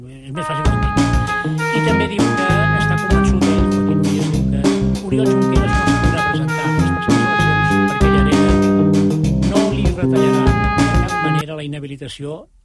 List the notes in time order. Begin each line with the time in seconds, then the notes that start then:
0.36 D#4
0.65 A#1 G#3 G#4, kick, closed hi-hat
0.83 kick
0.96 A#1, snare, closed hi-hat
1.13 kick, closed hi-hat
1.27 G#4, closed hi-hat
1.45 D#3
1.58 A#4, open hi-hat
1.75 D#3
1.88 F2 A#4, closed hi-hat
2.06 muted fingered electric bass stroke
2.19 A#2 G#3 G#4, snare, closed hi-hat
2.36 muted fingered electric bass stroke, snare
2.49 G#1 F3, closed hi-hat
2.79 G#1 G#3, closed hi-hat
2.98 closed hi-hat
3.10 C2 G3 G4, kick, closed hi-hat
3.28 kick
3.41 G2 D#4, snare, closed hi-hat
3.58 F3, kick
3.72 closed hi-hat
3.89 D#3
4.03 snare, open hi-hat
4.19 D#3, snare, closed hi-hat
4.33 C2, closed hi-hat
4.64 G3, snare, closed hi-hat
4.81 C2
4.95 closed hi-hat
5.12 C3
5.25 G3 D#4, closed hi-hat
5.42 closed hi-hat
5.55 A#1 G#3 G#4, kick, closed hi-hat
5.73 kick, snare
5.87 A#1, snare, closed hi-hat
6.03 F3, kick, snare, closed hi-hat
6.17 G#4, closed hi-hat
6.34 D#3
6.48 A#4, open hi-hat
6.65 D#3
6.78 F2 G#4, closed hi-hat
6.95 muted fingered electric bass stroke
7.08 A#2 G#3 G#4, snare, closed hi-hat
7.26 muted fingered electric bass stroke
7.39 G#1 F3, closed hi-hat
7.70 G2, closed hi-hat
7.88 closed hi-hat
8.00 C2 G3 G4, kick, closed hi-hat
8.18 kick
8.32 G2 D#4, snare, closed hi-hat
8.48 F3, kick, snare
8.62 closed hi-hat
8.79 D#3
8.93 snare, closed hi-hat
9.10 D#3, closed hi-hat
9.23 C2, closed hi-hat
9.42 snare
9.54 G3, snare, closed hi-hat
9.71 C2
9.85 F3, kick, closed hi-hat
10.02 C3
10.16 G3 D#4, open hi-hat
10.33 closed hi-hat
10.46 A#1 G#3 G#4, kick, closed hi-hat
10.64 kick
10.77 A#1, snare, closed hi-hat
10.94 F3, kick, closed hi-hat
11.08 G#4, closed hi-hat
11.25 D#3